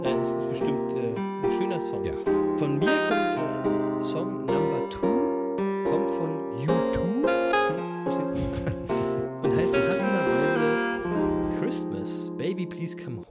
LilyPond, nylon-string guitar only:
\new Staff \with { instrumentName = "Nylon-string guitar" } { \time 4/4 \key f \minor \tempo 4 = 109 << { <bes f' g'>4 <bes f' g'>4 r8 <bes f' g'>4. | <aes ees' g'>4 <aes ees' g'>4. <aes ees' g'>4. | <des' f' bes'>8 r8 <des' f' bes'>4 r8 <des' f' bes'>4. | <des' aes' c''>8 r8 <des' aes' c''>4 r8 <des' aes' c''>4. |
<bes f' g'>8 r8 <bes f' g'>4. <bes f' g'>4. | <f aes ees' g'>1 | } \\ { c2 g2 | f2 c2 | g2 g2 | bes2 f2 |
c2 g2 | r1 | } >> }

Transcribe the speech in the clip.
Äh, es ist bestimmt äh, ein schöner Song. Ja. Von mir kommt äh, Song Number Two, kommt von U2. Hm, verstehst du? Und heißt Fuchs. passenderweise Christmas, Baby Please Come